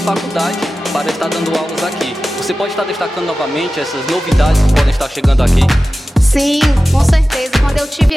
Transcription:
0.00 4.28 F3 medium
0.00 4.28 G#3 medium
0.00 4.28 G4 medium
0.00 riser medium
0.07 closed hi-hat soft
0.07 closed hi-hat medium
0.16 kick loud
0.16 snare medium
0.16 snare loud
0.16 tambourine medium
0.30 closed hi-hat soft
0.39 open hi-hat loud
0.39 tambourine medium
0.54 closed hi-hat medium
0.62 kick loud
0.62 snare medium
0.62 tambourine medium
0.77 closed hi-hat soft
0.85 snare medium
0.85 open hi-hat loud
0.85 tambourine medium
1.00 open hi-hat medium
1.09 kick loud
1.09 snare medium
1.09 snare loud
1.09 tambourine medium
1.23 closed hi-hat soft
1.32 snare medium
1.32 open hi-hat loud
1.32 tambourine medium
1.46 closed hi-hat medium
1.54 kick loud
1.54 snare medium
1.54 tambourine medium
1.69 closed hi-hat medium
1.77 snare medium
1.77 open hi-hat loud
1.77 tambourine medium
1.92 closed hi-hat medium
2.00 kick loud
2.00 snare loud
2.00 snare medium
2.00 tambourine medium
2.14 snare medium
2.14 closed hi-hat soft
2.24 snare medium
2.24 open hi-hat loud
2.24 tambourine medium
2.38 closed hi-hat medium
4.09 snare medium
4.32 4.44 F1 loud
4.32 kick loud
4.32 crash loud
4.32 tambourine medium
4.32 shaker soft
4.46 4.90 G#1 medium
4.46 closed hi-hat medium
4.46 shaker soft
4.55 open hi-hat loud
4.55 tambourine medium
4.55 shaker medium
4.69 closed hi-hat medium
4.69 shaker soft
4.77 kick loud
4.77 snare loud
4.77 clap loud
4.77 tambourine medium
4.77 shaker soft
4.92 closed hi-hat soft
4.92 shaker soft
5.01 open hi-hat loud
5.01 tambourine medium
5.01 shaker medium
5.15 closed hi-hat medium
5.15 shaker soft
5.24 kick loud
5.24 tambourine medium
5.24 shaker soft
5.38 5.59 F1 medium
5.38 shaker soft
5.47 open hi-hat loud
5.47 tambourine medium
5.47 shaker medium
5.61 5.82 F1 loud
5.61 closed hi-hat medium
5.61 shaker soft
5.70 kick loud
5.70 snare loud
5.70 clap loud
5.70 tambourine loud
5.70 shaker soft
5.84 snare medium
5.84 closed hi-hat medium
5.84 shaker soft
5.93 open hi-hat loud
5.93 tambourine medium
5.93 shaker medium
6.08 closed hi-hat medium
6.08 shaker soft
6.16 kick loud
6.16 tambourine medium
6.16 shaker soft
6.31 closed hi-hat medium
6.31 shaker soft
6.39 snare soft
6.39 open hi-hat loud
6.39 tambourine medium
6.39 shaker medium
6.54 closed hi-hat medium
6.54 shaker soft
6.62 kick loud
6.62 snare loud
6.62 clap loud
6.62 tambourine medium
6.62 shaker soft
6.77 6.97 F1 loud
6.77 closed hi-hat soft
6.77 shaker soft
6.85 open hi-hat medium
6.85 open hi-hat loud
6.85 shaker medium
7.00 7.07 D#1 medium
7.00 closed hi-hat soft
7.00 open hi-hat medium
7.00 shaker soft
7.08 kick loud
7.08 tambourine medium
7.08 shaker soft
7.23 shaker soft
7.31 clap medium
7.31 open hi-hat loud
7.31 tambourine medium
7.31 shaker medium
7.46 closed hi-hat medium
7.46 closed hi-hat soft
7.46 shaker soft
7.54 7.76 F1 loud
7.54 kick loud
7.54 snare loud
7.54 clap loud
7.54 tambourine medium
7.54 shaker soft
7.69 closed hi-hat medium
7.69 closed hi-hat soft
7.69 shaker soft
7.78 open hi-hat loud
7.78 tambourine medium
7.78 shaker medium
7.92 closed hi-hat medium
7.92 shaker soft
8.01 8.10 F1 loud
8.01 kick loud
8.01 tambourine medium
8.01 shaker soft

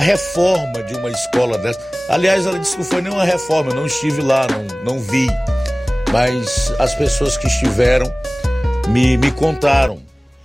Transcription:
0.00 0.10 B4 medium
0.00 impact medium
0.15 0.30 C#5 loud
0.15 closed hi-hat medium
0.35 0.50 D5 medium
0.35 closed hi-hat medium
0.55 0.70 E5 medium
0.55 closed hi-hat medium
0.74 0.89 C#5 medium
0.74 closed hi-hat medium
0.94 1.09 D5 medium
0.94 closed hi-hat medium
1.14 1.51 E5 medium
1.14 closed hi-hat medium
1.34 snare loud
1.34 clap medium
1.34 closed hi-hat medium
1.53 1.90 D5 medium
1.53 closed hi-hat medium
1.73 closed hi-hat medium
1.93 2.08 C#5 medium
1.93 open hi-hat medium
2.13 2.28 B4 medium
2.13 closed hi-hat medium
2.32 2.47 A#4 medium
2.52 2.67 G4 medium
2.52 closed hi-hat medium
2.72 3.09 F#4 medium
2.72 closed hi-hat medium
2.91 snare loud
2.91 clap medium
2.91 closed hi-hat medium
3.11 3.26 F#4 medium
3.11 closed hi-hat medium
3.31 3.46 A#4 medium
3.31 closed hi-hat medium
3.51 3.66 B4 medium
3.51 closed hi-hat medium
3.70 3.86 B4 medium
3.70 closed hi-hat medium
3.90 4.05 A#4 medium
3.90 closed hi-hat medium
4.10 4.25 B4 medium
4.10 closed hi-hat medium
4.20 closed hi-hat soft
4.29 4.67 C#5 medium
4.29 closed hi-hat soft
4.36 closed hi-hat medium
4.43 closed hi-hat medium
4.49 cross-stick medium
4.49 snare loud
4.49 clap medium
4.49 closed hi-hat medium
4.69 5.06 B4 medium
4.69 closed hi-hat medium
4.89 closed hi-hat medium
5.09 5.24 A#4 medium
5.09 open hi-hat medium
5.28 5.47 E1 loud
5.28 5.43 E5 medium
5.28 closed hi-hat medium
5.48 5.86 B1 loud
5.48 5.63 D5 medium
5.68 5.83 C#5 medium
5.68 closed hi-hat medium
5.88 6.25 E1 loud
5.88 6.25 B4 medium
5.88 closed hi-hat medium
6.07 snare loud
6.07 clap medium
6.07 closed hi-hat medium
6.27 6.42 B4 medium
6.27 closed hi-hat medium
6.47 6.62 C#5 medium
6.47 closed hi-hat medium
6.57 6.98 E1 loud
6.66 6.82 D5 medium
6.66 closed hi-hat medium
6.86 7.01 E5 medium
6.86 closed hi-hat medium
6.97 7.05 E2 medium
7.06 7.44 E1 loud
7.06 7.21 C#5 medium
7.06 closed hi-hat medium
7.26 7.41 D5 medium
7.26 closed hi-hat medium
7.45 7.83 B1 loud
7.45 7.82 E5 medium
7.45 closed hi-hat medium
7.65 snare loud
7.65 clap medium
7.65 closed hi-hat medium
7.85 8.42 E1 loud
7.85 8.22 D5 medium
7.85 closed hi-hat medium
8.05 closed hi-hat medium
8.24 8.40 C#5 medium
8.24 open hi-hat medium
8.44 8.63 B1 loud
8.44 8.59 B4 medium
8.44 closed hi-hat medium
8.64 8.96 B1 loud
8.64 8.79 A#4 medium
8.84 8.99 G4 medium
8.84 closed hi-hat medium
8.94 9.03 B2 loud
9.03 9.70 B1 loud
9.03 9.41 F#4 medium
9.03 closed hi-hat medium
9.23 snare loud
9.23 clap medium
9.23 closed hi-hat medium
9.43 9.58 F#4 medium
9.43 closed hi-hat medium
9.62 9.78 A#4 medium
9.62 closed hi-hat medium
9.73 9.88 B1 loud
9.82 9.88 B4 medium
9.82 closed hi-hat medium

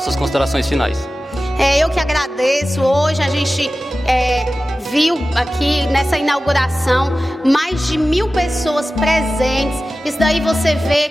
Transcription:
0.07 0.28 C#2 medium
0.07 0.68 C#3 medium
0.07 0.15 E4 medium
0.17 0.22 F#4 medium
0.24 0.68 E4 medium
0.39 1.00 C#2 medium
0.71 1.36 C#4 medium
0.71 1.20 E4 soft
0.71 1.21 F#4 soft
0.71 1.21 A#4 soft
1.32 2.16 B1 medium
1.32 1.94 B3 medium
1.37 2.59 F#4 medium
1.96 2.48 F#4 soft
1.96 2.48 B4 soft
1.96 2.48 D5 soft
2.61 2.82 F#2 medium
2.61 3.25 F#3 medium
2.93 3.58 F#2 medium
3.27 3.80 F#4 soft
3.27 3.80 B4 soft
3.27 3.34 C#5 medium
3.27 3.80 D5 soft
3.36 3.43 C#5 medium
3.44 3.51 C#5 medium
3.52 3.58 C#5 medium
3.60 3.66 C#5 medium
3.67 3.72 C#5 medium
3.73 3.80 C#5 medium
3.81 3.88 C#5 medium
3.91 4.75 B1 medium
3.91 4.55 B3 medium
3.91 4.18 B4 medium
4.21 4.28 C#5 medium
4.29 4.37 B4 medium
4.37 4.46 A4 medium
4.47 4.52 B4 medium
4.52 4.71 A4 medium
4.57 5.08 G4 soft
4.57 5.08 B4 soft
4.57 5.08 D5 soft
4.69 4.74 G4 medium
4.85 5.15 B4 medium
5.16 5.81 B3 medium
5.16 5.32 A4 medium
5.20 5.41 D2 medium
5.32 5.46 G4 medium
5.47 5.81 F#4 medium
5.52 6.13 D2 medium
5.81 5.97 E4 medium
5.81 6.34 G4 soft
5.81 6.34 B4 soft
5.81 6.33 D5 soft
5.97 6.14 F#4 medium
6.14 6.93 G4 medium
6.46 7.27 E2 medium
6.46 7.06 E3 medium
6.93 7.35 F#4 medium
7.09 7.58 E4 soft
7.09 7.59 G4 soft
7.09 7.58 B4 soft
7.71 7.91 B1 medium
7.71 8.31 B2 medium
8.02 8.62 B1 medium
8.33 8.96 B3 medium
8.33 8.82 E4 soft
8.33 8.82 G4 soft
8.33 8.83 B4 soft
8.95 9.76 A1 medium
8.95 9.55 A3 medium
8.95 9.54 A4 medium
9.56 10.07 E4 soft
9.56 9.89 F#4 medium
9.56 10.07 A4 soft
9.56 10.07 D5 medium
9.90 10.21 E4 medium
10.19 10.40 A1 loud
10.19 10.81 A3 medium
10.19 10.50 F#4 medium
10.52 10.94 E2 medium
10.52 10.84 E4 medium
10.82 10.94 E4 soft
10.82 10.94 G4 medium
10.82 10.94 A4 soft
10.82 10.94 C#5 soft

